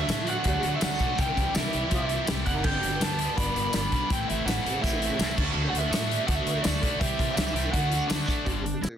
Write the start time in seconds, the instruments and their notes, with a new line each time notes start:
0.00 lead electric guitar E5
0.07 upright bass A2, overdriven electric guitar D3 F#3 A3 D4 F#4, snare, closed hi-hat, tambourine
0.26 overdriven electric guitar D3 F#3 A3 D4 F#4, lead electric guitar F#5, closed hi-hat
0.43 upright bass D2, overdriven electric guitar D3 F#3 A3 D4 F#4, kick, closed hi-hat
0.63 upright bass D2, closed hi-hat
0.76 overdriven electric guitar D3, lead electric guitar E5
0.80 upright bass D2, overdriven electric guitar F#3 A3 D4 F#4, lead electric guitar F#5, snare, closed hi-hat, tambourine
0.98 upright bass B1, overdriven electric guitar D3 F#3 A3 D4 F#4, kick, closed hi-hat
1.17 upright bass C2, overdriven electric guitar C3 E3 G3 E4 G4, lead electric guitar G5, kick, closed hi-hat
1.37 upright bass C2, kick, closed hi-hat
1.53 upright bass C2, overdriven electric guitar C3 E3 G3 E4 G4, lead electric guitar E5, snare, closed hi-hat, tambourine
1.72 upright bass C2, overdriven electric guitar C3 E3 G3 E4 G4, closed hi-hat
1.89 upright bass C2, overdriven electric guitar C3 E3 G3 E4 G4, kick, closed hi-hat
2.09 closed hi-hat
2.26 upright bass C2, overdriven electric guitar C3 E3 G3 E4 G4, snare, closed hi-hat, tambourine
2.45 upright bass F#1, overdriven electric guitar C3 E3 G3 E4 G4, lead electric guitar F#5, kick, closed hi-hat
2.64 upright bass G1, overdriven electric guitar G2 D3 G3 B3 D4 G4, lead electric guitar G5, kick, crash
2.83 upright bass G1, closed hi-hat
3.00 upright bass D2, overdriven electric guitar G2 D3 G3 B3 D4 G4, lead electric guitar A5, snare, closed hi-hat, tambourine
3.18 overdriven electric guitar G2 D3 G3 B3 D4 G4, closed hi-hat
3.37 upright bass G1, overdriven electric guitar G2 D3 G3 B3 D4 G4, lead electric guitar B5, kick, closed hi-hat
3.56 upright bass G1, closed hi-hat
3.73 upright bass G1, overdriven electric guitar G2 D3 G3 B3 D4 G4, lead electric guitar B5, snare, closed hi-hat, tambourine
3.91 upright bass B1, overdriven electric guitar G2 D3 G3 B3 D4 G4, kick, closed hi-hat
4.09 upright bass A1, overdriven electric guitar A2 E3 A3 C4 E4, lead electric guitar G5, kick, closed hi-hat
4.29 upright bass A1, lead electric guitar E5, closed hi-hat
4.45 upright bass A1, overdriven electric guitar A2 E3 A3 C4 E4, lead electric guitar F#5, snare, closed hi-hat, tambourine
4.64 upright bass A1, overdriven electric guitar A2 E3 A3 C4 E4, closed hi-hat
4.82 upright bass A1, overdriven electric guitar A2 E3 A3 C4 E4, lead electric guitar E5, kick, closed hi-hat
5.02 closed hi-hat
5.18 upright bass C2, overdriven electric guitar A2 E3 A3 C4 E4, snare, closed hi-hat, tambourine
5.35 upright bass D2, overdriven electric guitar D3 A3 D4 F#4, kick, crash
5.53 upright bass D2, overdriven electric guitar D3 A3 D4 F#4
5.70 upright bass D2, lead electric guitar F#5
5.75 lead electric guitar E5, closed hi-hat
5.89 upright bass A2, overdriven electric guitar D3 A3 D4 F#4, closed hi-hat, tambourine
5.94 snare
6.07 overdriven electric guitar D3 A3 D4 F#4
6.11 closed hi-hat
6.25 upright bass D2, overdriven electric guitar D3 A3 D4 F#4, lead electric guitar F#5, kick, closed hi-hat
6.35 lead electric guitar E5
6.44 upright bass D2, closed hi-hat
6.62 upright bass D2, overdriven electric guitar D3 A3 D4 F#4, lead electric guitar D5, snare, closed hi-hat, tambourine
6.81 upright bass B1, overdriven electric guitar D3 A3 D4 F#4, kick, closed hi-hat
7.00 upright bass C2, overdriven electric guitar C3 E3 G3 C4 G4, lead electric guitar E5, kick, closed hi-hat
7.19 upright bass C2, kick, closed hi-hat
7.36 upright bass C2, overdriven electric guitar C3 E3 G3 C4 G4, snare, closed hi-hat, tambourine
7.54 upright bass C2, overdriven electric guitar C3 E3 G3 C4 G4, lead electric guitar E5, closed hi-hat
7.72 upright bass D2, overdriven electric guitar D3 A3 D4 F#4, lead electric guitar F#5, kick, closed hi-hat
7.92 closed hi-hat
8.07 upright bass D2, overdriven electric guitar D3 A3 D4 F#4, lead electric guitar D4, snare, closed hi-hat, tambourine
8.26 upright bass A1, overdriven electric guitar D3 A3 D4 F#4, kick, closed hi-hat
8.45 upright bass G1, overdriven electric guitar G2 D3 G3, lead electric guitar D4, kick, closed hi-hat
8.64 overdriven electric guitar G2 D3, closed hi-hat
8.81 upright bass G1, overdriven electric guitar G2 D3, lead electric guitar E4, snare, closed hi-hat, tambourine